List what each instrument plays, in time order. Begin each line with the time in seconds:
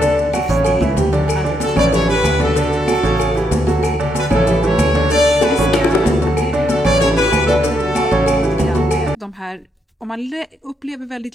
Already playing: fingered electric bass D2, trumpet A4
0.01 upright piano D3 D4 D5, cowbell, high conga, low agogo, maracas
0.17 high conga, maracas
0.33 upright piano F#3 F#4 F#5, cowbell, high conga, low timbale, low agogo, claves, maracas
0.49 fingered electric bass A1, upright piano C#3 C#4 C#5, cowbell, high conga, maracas
0.65 cowbell, high conga, low agogo, claves, maracas
0.81 fingered electric bass C#2, upright piano E3 E4 E5, high conga, maracas
0.97 fingered electric bass D2, upright piano G3 G4 G5, cowbell, high conga, low timbale, low agogo, maracas
1.13 upright piano D3 D4 D5, cowbell, low conga, maracas
1.28 cowbell, high conga, low agogo, claves, maracas
1.44 upright piano D3 D4 D5, high conga, maracas
1.60 horn section F#4 A4, cowbell, high conga, low timbale, low agogo, maracas
1.76 fingered electric bass A1, upright piano C#3 C#4 C#5, horn section B4 D5, cowbell, high conga, low conga, low agogo, claves, maracas
1.92 upright piano E3 E4 G4, horn section A4 C#5, cowbell, high conga, low conga, maracas
2.08 upright piano E3 E4 G4, horn section G4 B4, high conga, low agogo, maracas
2.24 fingered electric bass D2, cowbell, high conga, low timbale, low agogo, claves, maracas
2.40 upright piano D3 D4 D5, horn section F#4 A4, cowbell, high conga, maracas
2.56 upright piano D3 D4 D5, horn section F#4 A4, cowbell, high conga, low agogo, maracas
2.72 high conga, maracas
2.88 upright piano F#3 F#4 A4, cowbell, high conga, low timbale, low agogo, claves, maracas
3.03 fingered electric bass A1, upright piano C#3 C#4 C#5, cowbell, high conga, maracas
3.20 cowbell, low agogo, claves, maracas
3.35 upright piano E3 E4 G4, high conga, maracas
3.51 fingered electric bass D2, cowbell, high conga, low timbale, low agogo, maracas
3.67 upright piano F#3 F#4 A4, cowbell, high conga, maracas
3.83 cowbell, high conga, low agogo, claves, maracas
4.00 upright piano D3 D4 D5, high conga, maracas
4.15 horn section F#4 B4, cowbell, high conga, low timbale, low agogo, maracas
4.30 fingered electric bass A1, upright piano C#3 C#4 C#5, horn section E4 A4, cowbell, high conga, low conga, low agogo, claves, maracas
4.47 upright piano E3 E4 G4, cowbell, high conga, low conga, maracas
4.63 upright piano E3 E4 G4, horn section A4 C#5, high conga, low agogo, maracas
4.78 fingered electric bass D2, cowbell, high conga, low timbale, low agogo, claves, maracas
4.94 upright piano D3 D4 D5, cowbell, high conga, maracas
5.10 upright piano D3 D4 D5, horn section A4 D5, cowbell, high conga, low agogo, maracas
5.26 high conga, maracas
5.41 upright piano F#3 F#4 A4, horn section F#4 B4, cowbell, high bongo, high conga, low timbale, low agogo, claves, maracas
5.52 high bongo
5.57 fingered electric bass A1, upright piano C#3 C#4 C#5, cowbell, high conga, maracas
5.62 high bongo
5.74 horn section E4 A4, cowbell, low bongo, high conga, low agogo, claves, maracas
5.84 low bongo
5.89 upright piano E3 G3 E4, horn section F#4 A4, high conga, maracas
5.95 low bongo
6.05 fingered electric bass D2, cowbell, low bongo, high conga, low timbale, low agogo, maracas
6.21 upright piano F#3 F#4 A4, cowbell, high conga, maracas
6.27 low bongo
6.37 cowbell, high conga, low agogo, claves, maracas
6.53 upright piano D3 D4 D5, high conga, maracas
6.69 horn section F#4 A4, cowbell, high conga, low timbale, low agogo, maracas
6.85 fingered electric bass A1, upright piano C#3 C#4 C#5, horn section B4 D5, cowbell, high conga, low conga, low agogo, claves, maracas
7.00 upright piano E3 E4 G4, horn section A4 C#5, cowbell, high conga, maracas
7.16 upright piano E3 E4 G4, horn section G4 B4, high conga, low agogo, maracas
7.32 fingered electric bass D2, cowbell, high conga, low timbale, low agogo, claves, maracas
7.46 upright piano D3 D4 D5, horn section F#4 A4, cowbell, high conga, maracas
7.63 upright piano D3 D4 D5, horn section F#4 A4, cowbell, high conga, low agogo, maracas
7.80 high conga, maracas
7.95 upright piano F#3 F#4 A4, cowbell, high conga, low timbale, low agogo, claves, maracas
8.11 fingered electric bass A1, upright piano C#3 C#4 C#5, cowbell, high conga, maracas
8.26 cowbell, high conga, low agogo, claves, maracas
8.43 upright piano E3 E4 G4, high conga, maracas
8.58 fingered electric bass D2, cowbell, high conga, low timbale, low agogo, maracas
8.75 upright piano F#3 F#4 A4, cowbell, high conga, maracas
8.91 cowbell, high conga, low agogo, claves, maracas
9.06 upright piano D3 D4 D5, high conga, maracas